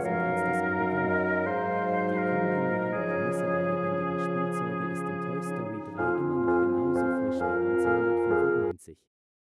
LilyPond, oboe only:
\new Staff \with { instrumentName = "Oboe" } { \time 6/8 \key f \phrygian \tempo 4. = 41 bes'4. c''8. bes'8. | aes'2~ aes'8. r16 | f''8 f''8 f''8 f''8 f''8 f''8 | }